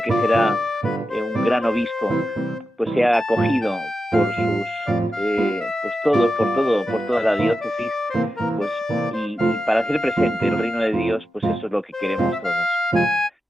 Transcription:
0.09 nylon-string guitar B2 D3 G3 B3 F4, bandoneon D5
0.34 nylon-string guitar B2 D3 G3 B3 F4
0.83 nylon-string guitar B2 D3 G3 B3 F4, bandoneon B4
1.10 bandoneon C5
1.35 nylon-string guitar C3 E3 G3 C4 E4, bandoneon D5
1.61 bandoneon C5
2.09 nylon-string guitar C3 E3 G3 C4 E4
2.36 nylon-string guitar C3 E3 G3 C4 E4
2.86 nylon-string guitar C3 E3 G3 C4 E4
3.13 bandoneon A5
3.36 nylon-string guitar F2 A2 F3 G3 C4 F4
3.61 bandoneon G5
4.12 nylon-string guitar F2 A2 F3 G3 C4 F4, bandoneon F5
4.37 nylon-string guitar F2 A2 F3 G3 C4 F4
4.87 nylon-string guitar F2 A2 F3 G3 C4 F4, bandoneon D5
5.13 bandoneon F5
5.37 nylon-string guitar G3 B3 F4
5.60 bandoneon E5
6.12 nylon-string guitar G3 B3 F4, bandoneon D5
6.40 nylon-string guitar G3 B3 F4
6.87 nylon-string guitar G3 B3 F4, bandoneon B4
7.12 bandoneon E5
7.39 nylon-string guitar C3 E3 A#3 C4 E4
7.61 bandoneon D5
8.10 bandoneon C5
8.14 nylon-string guitar C3 E3 A#3 C4 E4
8.37 nylon-string guitar C3 E3 A#3 C4, bandoneon A#4
8.41 nylon-string guitar E4
8.61 bandoneon D5
8.89 nylon-string guitar C3 E3 A#3 C4 E4
9.13 bandoneon C5
9.38 nylon-string guitar F2 C3 F3 A3 C4 F4, bandoneon F5
10.16 nylon-string guitar F2 C3 F3 A3 C4 F4
10.40 nylon-string guitar F2 C3 F3 A3 C4 F4
10.93 nylon-string guitar F2 C3 F3 A3 C4 F4
11.43 nylon-string guitar F2 C3 F3 G#3 C4 F4
11.93 bandoneon C5
12.18 nylon-string guitar F2 C3 F3 G#3 C4 F4
12.32 bandoneon E5
12.44 bandoneon F5
12.92 nylon-string guitar F2 C3 F3 G#3 C4 F4, bandoneon G#5

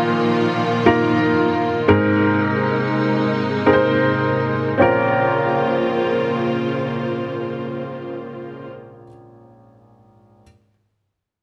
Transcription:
Already playing: upright piano A#2 A#3 D#4 F4 A#4, string section A#2 D#3 F3 A#3 F4
0.86 upright piano A#3 D#4 F4 A#4
1.88 upright piano G#2 C4 D#4 G#4 A#4, string section C3 G#3 D#4
3.66 upright piano C4 D#4 G#4 A#4
3.73 upright piano C5
4.78 upright piano A#1 C4 C#4 F4, string section C#3 A#3 F4 C5
4.82 upright piano A#4

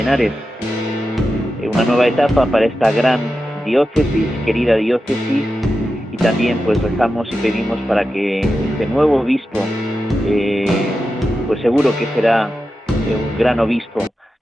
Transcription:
Already playing: fingered electric bass D2
0.61 fingered electric bass A2, crash
1.18 kick
1.73 fingered electric bass B2, snare, crash
2.29 kick
2.84 fingered electric bass D3, crash
3.96 fingered electric bass D2, kick, crash
5.07 fingered electric bass A2, crash
5.63 kick
6.18 fingered electric bass F2, snare, crash
6.75 kick
7.31 fingered electric bass C2, crash
8.43 fingered electric bass D2, kick, crash
9.54 fingered electric bass A2, crash
10.10 kick
10.65 fingered electric bass B2, snare, crash
11.22 kick
11.76 fingered electric bass D3, crash
12.88 fingered electric bass D2, kick, crash
13.99 fingered electric bass A2, crash

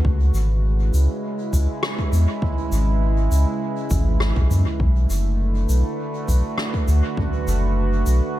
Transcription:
Already playing: ambient pad F#4 B4
0.05 sub bass C#2, ambient pad C#3, kick
0.21 ambient pad G#3
0.34 sub bass G#1, shaker
0.57 ambient pad E4
0.94 sub bass C#2, shaker
1.53 sub bass C#2, kick, shaker
1.83 cross-stick
1.99 kick
2.12 sub bass E2, shaker
2.42 kick, mid tom
2.72 sub bass G#1, shaker
3.31 sub bass C#2, shaker
3.90 sub bass G#1, kick, mid tom, shaker
4.20 cross-stick
4.36 sub bass B1, kick
4.51 sub bass F#2, mid tom, shaker
4.80 sub bass B1, ambient pad D3, kick
4.88 ambient pad A3
5.10 sub bass F#1, shaker
5.39 ambient pad B4
5.69 sub bass B1, shaker
5.78 ambient pad F#4
6.28 sub bass B1, kick, shaker
6.58 cross-stick
6.74 kick
6.88 sub bass D2, shaker
7.17 kick, mid tom
7.47 sub bass F#1, shaker
8.06 sub bass B1, shaker

